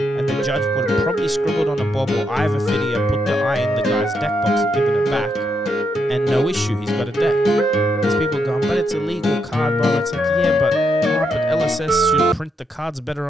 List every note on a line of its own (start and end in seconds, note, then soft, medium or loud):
0.00 0.41 C#3 medium
0.00 0.41 G#4 medium
0.28 0.40 G#3 medium
0.28 0.41 C#4 soft
0.28 0.40 F4 soft
0.39 0.88 C5 medium
0.56 1.01 G#2 soft
0.86 1.01 G#3 soft
0.86 1.01 C#4 soft
0.86 1.01 F4 soft
0.86 1.16 A#4 medium
1.14 1.63 C#3 medium
1.14 2.07 G#4 medium
1.47 1.61 G#3 medium
1.47 1.61 C#4 soft
1.47 1.61 F4 medium
1.78 2.22 G#2 medium
2.07 2.21 G#3 medium
2.07 2.21 C#4 soft
2.07 2.21 F4 medium
2.28 2.38 A#4 medium
2.36 2.81 G#2 medium
2.36 2.67 G#4 medium
2.66 2.81 G#3 medium
2.66 2.81 C4 soft
2.66 2.81 D#4 medium
2.66 2.99 A#4 medium
2.95 3.41 G#2 medium
2.95 3.25 C5 medium
3.26 3.40 G#3 soft
3.26 3.40 C4 soft
3.26 3.40 D#4 soft
3.26 3.56 C#5 medium
3.54 4.01 G#2 medium
3.54 3.86 D#5 loud
3.84 3.99 G#3 medium
3.84 3.99 C4 soft
3.84 3.99 D#4 soft
3.84 4.03 C5 medium
4.04 4.16 F#5 medium
4.14 4.61 G#2 medium
4.14 4.75 F5 medium
4.46 4.60 G#3 soft
4.46 4.61 C4 soft
4.46 4.61 D#4 soft
4.73 5.21 C#3 medium
4.73 5.15 G#4 medium
5.06 5.20 G#3 soft
5.06 5.21 C#4 soft
5.06 5.20 F4 soft
5.14 5.21 C#5 medium
5.20 5.68 C5 medium
5.35 5.81 G#2 medium
5.66 5.80 G#3 soft
5.66 5.81 C#4 soft
5.66 5.80 F4 soft
5.66 5.95 A#4 medium
5.95 6.41 C#3 soft
5.95 6.82 G#4 medium
6.27 6.40 G#3 soft
6.27 6.40 C#4 soft
6.27 6.41 F4 medium
6.54 7.00 G#2 medium
6.87 7.00 G#3 medium
6.87 7.00 C#4 soft
6.87 7.00 F4 medium
7.14 7.58 C#3 medium
7.14 7.60 G#4 medium
7.45 7.58 G#3 medium
7.45 7.58 C#4 soft
7.45 7.59 F4 medium
7.59 7.96 C5 medium
7.73 8.17 G#2 medium
7.97 8.04 C5 medium
8.03 8.15 G#3 soft
8.03 8.16 C#4 soft
8.03 8.16 F4 soft
8.03 8.31 A#4 medium
8.32 8.76 C#3 medium
8.32 9.20 G#4 medium
8.62 8.75 G#3 soft
8.62 8.75 C#4 soft
8.62 8.75 F4 medium
8.91 9.36 G#2 medium
9.23 9.36 G#3 medium
9.23 9.36 C#4 soft
9.23 9.36 F4 medium
9.53 9.97 A#2 medium
9.57 10.10 A#4 medium
9.83 9.96 A#3 medium
9.83 9.96 C#4 medium
9.83 9.96 F4 medium
10.13 10.57 F2 medium
10.17 10.77 C#5 medium
10.44 10.56 A#3 soft
10.44 10.56 C#4 soft
10.44 10.56 F4 soft
10.71 11.15 D#3 medium
10.75 11.07 D#5 medium
11.02 11.14 A#3 medium
11.02 11.15 D#4 medium
11.02 11.15 F#4 medium
11.02 11.24 C#5 medium
11.23 11.32 F5 medium
11.31 11.74 A#2 medium
11.31 11.74 D#5 loud
11.60 11.72 A#3 soft
11.60 11.72 D#4 soft
11.60 11.73 F#4 medium
11.88 12.32 F2 medium
11.88 12.32 A4 loud
12.18 12.31 A3 medium
12.18 12.31 C4 soft
12.18 12.31 F4 medium